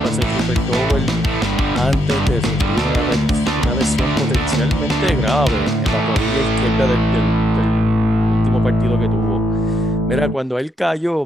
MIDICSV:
0, 0, Header, 1, 4, 480
1, 0, Start_track
1, 0, Tempo, 342466
1, 301, Time_signature, 4, 2, 24, 8
1, 5101, Tempo, 360577
1, 7021, Tempo, 399734
1, 14340, End_track
2, 0, Start_track
2, 0, Title_t, "Overdriven electric guitar"
2, 0, Program_c, 0, 29
2, 70, Note_on_c, 0, 50, 74
2, 75, Note_on_c, 0, 57, 84
2, 281, Note_off_c, 0, 50, 0
2, 284, Note_off_c, 0, 57, 0
2, 300, Note_on_c, 0, 45, 92
2, 306, Note_on_c, 0, 52, 99
2, 313, Note_on_c, 0, 57, 105
2, 526, Note_off_c, 0, 45, 0
2, 529, Note_off_c, 0, 52, 0
2, 533, Note_off_c, 0, 57, 0
2, 546, Note_on_c, 0, 45, 73
2, 549, Note_on_c, 0, 52, 84
2, 759, Note_off_c, 0, 45, 0
2, 761, Note_off_c, 0, 52, 0
2, 787, Note_on_c, 0, 45, 75
2, 793, Note_on_c, 0, 52, 86
2, 1000, Note_off_c, 0, 45, 0
2, 1003, Note_off_c, 0, 52, 0
2, 1036, Note_on_c, 0, 45, 93
2, 1044, Note_on_c, 0, 52, 92
2, 1051, Note_on_c, 0, 57, 96
2, 1254, Note_off_c, 0, 45, 0
2, 1258, Note_off_c, 0, 52, 0
2, 1261, Note_off_c, 0, 57, 0
2, 1279, Note_on_c, 0, 45, 79
2, 1286, Note_on_c, 0, 52, 86
2, 1485, Note_off_c, 0, 45, 0
2, 1489, Note_off_c, 0, 52, 0
2, 1514, Note_on_c, 0, 45, 70
2, 1519, Note_on_c, 0, 52, 74
2, 1723, Note_off_c, 0, 45, 0
2, 1726, Note_off_c, 0, 52, 0
2, 1741, Note_on_c, 0, 45, 96
2, 1754, Note_on_c, 0, 52, 97
2, 1758, Note_on_c, 0, 57, 111
2, 1966, Note_off_c, 0, 45, 0
2, 1972, Note_off_c, 0, 52, 0
2, 1974, Note_off_c, 0, 57, 0
2, 1990, Note_on_c, 0, 43, 100
2, 1994, Note_on_c, 0, 50, 100
2, 2001, Note_on_c, 0, 55, 102
2, 2201, Note_off_c, 0, 43, 0
2, 2212, Note_off_c, 0, 50, 0
2, 2216, Note_off_c, 0, 55, 0
2, 2218, Note_on_c, 0, 43, 88
2, 2228, Note_on_c, 0, 50, 92
2, 2237, Note_on_c, 0, 55, 115
2, 2444, Note_off_c, 0, 43, 0
2, 2449, Note_off_c, 0, 50, 0
2, 2453, Note_off_c, 0, 55, 0
2, 2467, Note_on_c, 0, 43, 72
2, 2474, Note_on_c, 0, 50, 86
2, 2679, Note_off_c, 0, 43, 0
2, 2682, Note_off_c, 0, 50, 0
2, 2706, Note_on_c, 0, 50, 90
2, 2708, Note_on_c, 0, 43, 85
2, 2918, Note_off_c, 0, 50, 0
2, 2919, Note_off_c, 0, 43, 0
2, 2945, Note_on_c, 0, 43, 86
2, 2951, Note_on_c, 0, 50, 94
2, 2958, Note_on_c, 0, 55, 94
2, 3167, Note_off_c, 0, 43, 0
2, 3170, Note_off_c, 0, 50, 0
2, 3174, Note_off_c, 0, 55, 0
2, 3183, Note_on_c, 0, 43, 73
2, 3187, Note_on_c, 0, 50, 89
2, 3396, Note_off_c, 0, 43, 0
2, 3398, Note_off_c, 0, 50, 0
2, 3413, Note_on_c, 0, 43, 75
2, 3424, Note_on_c, 0, 50, 80
2, 3623, Note_off_c, 0, 43, 0
2, 3633, Note_off_c, 0, 50, 0
2, 3640, Note_on_c, 0, 43, 101
2, 3650, Note_on_c, 0, 50, 97
2, 3655, Note_on_c, 0, 55, 125
2, 3862, Note_off_c, 0, 50, 0
2, 3874, Note_off_c, 0, 43, 0
2, 3878, Note_on_c, 0, 50, 93
2, 3881, Note_off_c, 0, 55, 0
2, 3889, Note_on_c, 0, 57, 91
2, 3897, Note_on_c, 0, 62, 108
2, 4106, Note_off_c, 0, 50, 0
2, 4112, Note_off_c, 0, 57, 0
2, 4122, Note_off_c, 0, 62, 0
2, 4122, Note_on_c, 0, 50, 91
2, 4129, Note_on_c, 0, 57, 102
2, 4136, Note_on_c, 0, 62, 97
2, 4341, Note_off_c, 0, 50, 0
2, 4348, Note_off_c, 0, 57, 0
2, 4358, Note_on_c, 0, 50, 73
2, 4362, Note_off_c, 0, 62, 0
2, 4364, Note_on_c, 0, 57, 74
2, 4584, Note_off_c, 0, 50, 0
2, 4587, Note_off_c, 0, 57, 0
2, 4611, Note_on_c, 0, 50, 85
2, 4612, Note_on_c, 0, 57, 95
2, 4831, Note_off_c, 0, 50, 0
2, 4832, Note_off_c, 0, 57, 0
2, 4847, Note_on_c, 0, 50, 84
2, 4853, Note_on_c, 0, 57, 96
2, 4865, Note_on_c, 0, 62, 103
2, 5081, Note_off_c, 0, 50, 0
2, 5084, Note_off_c, 0, 57, 0
2, 5090, Note_off_c, 0, 62, 0
2, 5108, Note_on_c, 0, 50, 83
2, 5110, Note_on_c, 0, 57, 89
2, 5313, Note_off_c, 0, 50, 0
2, 5314, Note_off_c, 0, 57, 0
2, 5335, Note_on_c, 0, 50, 77
2, 5341, Note_on_c, 0, 57, 83
2, 5545, Note_off_c, 0, 50, 0
2, 5547, Note_off_c, 0, 57, 0
2, 5572, Note_on_c, 0, 50, 97
2, 5578, Note_on_c, 0, 57, 111
2, 5580, Note_on_c, 0, 62, 115
2, 5791, Note_off_c, 0, 50, 0
2, 5794, Note_off_c, 0, 57, 0
2, 5795, Note_off_c, 0, 62, 0
2, 5815, Note_on_c, 0, 50, 64
2, 5823, Note_on_c, 0, 57, 79
2, 6023, Note_off_c, 0, 50, 0
2, 6027, Note_off_c, 0, 57, 0
2, 6047, Note_on_c, 0, 50, 89
2, 6054, Note_on_c, 0, 57, 97
2, 6062, Note_on_c, 0, 62, 103
2, 6270, Note_off_c, 0, 50, 0
2, 6273, Note_off_c, 0, 57, 0
2, 6277, Note_off_c, 0, 62, 0
2, 6291, Note_on_c, 0, 50, 79
2, 6296, Note_on_c, 0, 57, 80
2, 6505, Note_off_c, 0, 50, 0
2, 6507, Note_off_c, 0, 57, 0
2, 6534, Note_on_c, 0, 50, 78
2, 6536, Note_on_c, 0, 57, 88
2, 6750, Note_off_c, 0, 50, 0
2, 6751, Note_off_c, 0, 57, 0
2, 6779, Note_on_c, 0, 50, 87
2, 6781, Note_on_c, 0, 57, 86
2, 6793, Note_on_c, 0, 62, 94
2, 7009, Note_off_c, 0, 50, 0
2, 7010, Note_off_c, 0, 57, 0
2, 7016, Note_off_c, 0, 62, 0
2, 7028, Note_on_c, 0, 50, 82
2, 7031, Note_on_c, 0, 57, 77
2, 7229, Note_off_c, 0, 50, 0
2, 7230, Note_off_c, 0, 57, 0
2, 7256, Note_on_c, 0, 50, 68
2, 7258, Note_on_c, 0, 57, 77
2, 7460, Note_off_c, 0, 50, 0
2, 7461, Note_off_c, 0, 57, 0
2, 7486, Note_on_c, 0, 50, 95
2, 7495, Note_on_c, 0, 57, 95
2, 7497, Note_on_c, 0, 62, 104
2, 7704, Note_off_c, 0, 50, 0
2, 7708, Note_off_c, 0, 57, 0
2, 7709, Note_off_c, 0, 62, 0
2, 7718, Note_on_c, 0, 50, 68
2, 7724, Note_on_c, 0, 57, 87
2, 7931, Note_off_c, 0, 50, 0
2, 7934, Note_off_c, 0, 57, 0
2, 7940, Note_on_c, 0, 45, 105
2, 7966, Note_on_c, 0, 52, 100
2, 7987, Note_on_c, 0, 57, 105
2, 8293, Note_off_c, 0, 45, 0
2, 8298, Note_on_c, 0, 45, 100
2, 8319, Note_off_c, 0, 52, 0
2, 8324, Note_on_c, 0, 52, 96
2, 8341, Note_off_c, 0, 57, 0
2, 8346, Note_on_c, 0, 57, 90
2, 13273, Note_off_c, 0, 45, 0
2, 13299, Note_off_c, 0, 52, 0
2, 13322, Note_off_c, 0, 57, 0
2, 14340, End_track
3, 0, Start_track
3, 0, Title_t, "Picked electric bass"
3, 0, Program_c, 1, 34
3, 62, Note_on_c, 1, 45, 94
3, 241, Note_off_c, 1, 45, 0
3, 305, Note_on_c, 1, 33, 100
3, 483, Note_off_c, 1, 33, 0
3, 539, Note_on_c, 1, 33, 89
3, 719, Note_off_c, 1, 33, 0
3, 784, Note_on_c, 1, 33, 77
3, 962, Note_off_c, 1, 33, 0
3, 1025, Note_on_c, 1, 33, 82
3, 1202, Note_off_c, 1, 33, 0
3, 1268, Note_on_c, 1, 31, 92
3, 1445, Note_off_c, 1, 31, 0
3, 1496, Note_on_c, 1, 33, 85
3, 1677, Note_off_c, 1, 33, 0
3, 1748, Note_on_c, 1, 33, 96
3, 1924, Note_off_c, 1, 33, 0
3, 1973, Note_on_c, 1, 31, 91
3, 2155, Note_off_c, 1, 31, 0
3, 2230, Note_on_c, 1, 31, 96
3, 2405, Note_off_c, 1, 31, 0
3, 2456, Note_on_c, 1, 31, 96
3, 2637, Note_off_c, 1, 31, 0
3, 2707, Note_on_c, 1, 31, 87
3, 2883, Note_off_c, 1, 31, 0
3, 2944, Note_on_c, 1, 31, 88
3, 3121, Note_off_c, 1, 31, 0
3, 3175, Note_on_c, 1, 29, 98
3, 3355, Note_off_c, 1, 29, 0
3, 3421, Note_on_c, 1, 31, 91
3, 3599, Note_off_c, 1, 31, 0
3, 3650, Note_on_c, 1, 31, 90
3, 3832, Note_off_c, 1, 31, 0
3, 3883, Note_on_c, 1, 38, 102
3, 4067, Note_off_c, 1, 38, 0
3, 4126, Note_on_c, 1, 38, 107
3, 4309, Note_off_c, 1, 38, 0
3, 4360, Note_on_c, 1, 38, 95
3, 4546, Note_off_c, 1, 38, 0
3, 4608, Note_on_c, 1, 38, 87
3, 4792, Note_off_c, 1, 38, 0
3, 4851, Note_on_c, 1, 38, 91
3, 5035, Note_off_c, 1, 38, 0
3, 5087, Note_on_c, 1, 36, 99
3, 5266, Note_off_c, 1, 36, 0
3, 5324, Note_on_c, 1, 38, 79
3, 5502, Note_off_c, 1, 38, 0
3, 5566, Note_on_c, 1, 38, 92
3, 5742, Note_off_c, 1, 38, 0
3, 5788, Note_on_c, 1, 45, 94
3, 5971, Note_off_c, 1, 45, 0
3, 6037, Note_on_c, 1, 38, 101
3, 6218, Note_off_c, 1, 38, 0
3, 6277, Note_on_c, 1, 38, 92
3, 6461, Note_off_c, 1, 38, 0
3, 6524, Note_on_c, 1, 38, 85
3, 6708, Note_off_c, 1, 38, 0
3, 6772, Note_on_c, 1, 38, 85
3, 6958, Note_off_c, 1, 38, 0
3, 7024, Note_on_c, 1, 36, 92
3, 7193, Note_off_c, 1, 36, 0
3, 7252, Note_on_c, 1, 38, 80
3, 7424, Note_off_c, 1, 38, 0
3, 7482, Note_on_c, 1, 38, 88
3, 7657, Note_off_c, 1, 38, 0
3, 7722, Note_on_c, 1, 45, 95
3, 7898, Note_off_c, 1, 45, 0
3, 7954, Note_on_c, 1, 33, 97
3, 8089, Note_off_c, 1, 33, 0
3, 8317, Note_on_c, 1, 33, 86
3, 13245, Note_off_c, 1, 33, 0
3, 14340, End_track
4, 0, Start_track
4, 0, Title_t, "Drums"
4, 66, Note_on_c, 9, 38, 81
4, 207, Note_off_c, 9, 38, 0
4, 304, Note_on_c, 9, 49, 94
4, 308, Note_on_c, 9, 36, 108
4, 444, Note_off_c, 9, 49, 0
4, 448, Note_off_c, 9, 36, 0
4, 552, Note_on_c, 9, 38, 113
4, 692, Note_off_c, 9, 38, 0
4, 781, Note_on_c, 9, 49, 67
4, 786, Note_on_c, 9, 36, 118
4, 921, Note_off_c, 9, 49, 0
4, 926, Note_off_c, 9, 36, 0
4, 1028, Note_on_c, 9, 38, 110
4, 1168, Note_off_c, 9, 38, 0
4, 1257, Note_on_c, 9, 49, 60
4, 1268, Note_on_c, 9, 36, 112
4, 1397, Note_off_c, 9, 49, 0
4, 1408, Note_off_c, 9, 36, 0
4, 1513, Note_on_c, 9, 38, 104
4, 1654, Note_off_c, 9, 38, 0
4, 1744, Note_on_c, 9, 49, 62
4, 1748, Note_on_c, 9, 36, 126
4, 1884, Note_off_c, 9, 49, 0
4, 1888, Note_off_c, 9, 36, 0
4, 1992, Note_on_c, 9, 38, 106
4, 2132, Note_off_c, 9, 38, 0
4, 2221, Note_on_c, 9, 49, 53
4, 2226, Note_on_c, 9, 36, 103
4, 2361, Note_off_c, 9, 49, 0
4, 2366, Note_off_c, 9, 36, 0
4, 2468, Note_on_c, 9, 38, 107
4, 2608, Note_off_c, 9, 38, 0
4, 2701, Note_on_c, 9, 49, 59
4, 2705, Note_on_c, 9, 36, 107
4, 2841, Note_off_c, 9, 49, 0
4, 2845, Note_off_c, 9, 36, 0
4, 2938, Note_on_c, 9, 38, 104
4, 3079, Note_off_c, 9, 38, 0
4, 3172, Note_on_c, 9, 49, 57
4, 3177, Note_on_c, 9, 36, 123
4, 3312, Note_off_c, 9, 49, 0
4, 3317, Note_off_c, 9, 36, 0
4, 3416, Note_on_c, 9, 38, 109
4, 3556, Note_off_c, 9, 38, 0
4, 3641, Note_on_c, 9, 49, 59
4, 3652, Note_on_c, 9, 36, 117
4, 3781, Note_off_c, 9, 49, 0
4, 3792, Note_off_c, 9, 36, 0
4, 3891, Note_on_c, 9, 38, 109
4, 4031, Note_off_c, 9, 38, 0
4, 4134, Note_on_c, 9, 36, 97
4, 4135, Note_on_c, 9, 49, 62
4, 4274, Note_off_c, 9, 36, 0
4, 4275, Note_off_c, 9, 49, 0
4, 4376, Note_on_c, 9, 38, 111
4, 4517, Note_off_c, 9, 38, 0
4, 4614, Note_on_c, 9, 36, 119
4, 4614, Note_on_c, 9, 49, 60
4, 4754, Note_off_c, 9, 36, 0
4, 4754, Note_off_c, 9, 49, 0
4, 4859, Note_on_c, 9, 38, 110
4, 4999, Note_off_c, 9, 38, 0
4, 5085, Note_on_c, 9, 49, 68
4, 5093, Note_on_c, 9, 36, 119
4, 5219, Note_off_c, 9, 49, 0
4, 5226, Note_off_c, 9, 36, 0
4, 5326, Note_on_c, 9, 38, 105
4, 5459, Note_off_c, 9, 38, 0
4, 5555, Note_on_c, 9, 49, 69
4, 5563, Note_on_c, 9, 36, 114
4, 5688, Note_off_c, 9, 49, 0
4, 5696, Note_off_c, 9, 36, 0
4, 5810, Note_on_c, 9, 38, 115
4, 5943, Note_off_c, 9, 38, 0
4, 6038, Note_on_c, 9, 49, 57
4, 6040, Note_on_c, 9, 36, 104
4, 6171, Note_off_c, 9, 49, 0
4, 6174, Note_off_c, 9, 36, 0
4, 6286, Note_on_c, 9, 38, 112
4, 6419, Note_off_c, 9, 38, 0
4, 6523, Note_on_c, 9, 49, 60
4, 6527, Note_on_c, 9, 36, 109
4, 6656, Note_off_c, 9, 49, 0
4, 6660, Note_off_c, 9, 36, 0
4, 6782, Note_on_c, 9, 38, 114
4, 6915, Note_off_c, 9, 38, 0
4, 7024, Note_on_c, 9, 36, 106
4, 7025, Note_on_c, 9, 49, 58
4, 7144, Note_off_c, 9, 36, 0
4, 7145, Note_off_c, 9, 49, 0
4, 7256, Note_on_c, 9, 38, 115
4, 7376, Note_off_c, 9, 38, 0
4, 7482, Note_on_c, 9, 36, 118
4, 7490, Note_on_c, 9, 38, 68
4, 7602, Note_off_c, 9, 36, 0
4, 7610, Note_off_c, 9, 38, 0
4, 7720, Note_on_c, 9, 38, 90
4, 7840, Note_off_c, 9, 38, 0
4, 7957, Note_on_c, 9, 36, 97
4, 7962, Note_on_c, 9, 38, 81
4, 8077, Note_off_c, 9, 36, 0
4, 8082, Note_off_c, 9, 38, 0
4, 8316, Note_on_c, 9, 36, 106
4, 8319, Note_on_c, 9, 57, 85
4, 8436, Note_off_c, 9, 36, 0
4, 8439, Note_off_c, 9, 57, 0
4, 14340, End_track
0, 0, End_of_file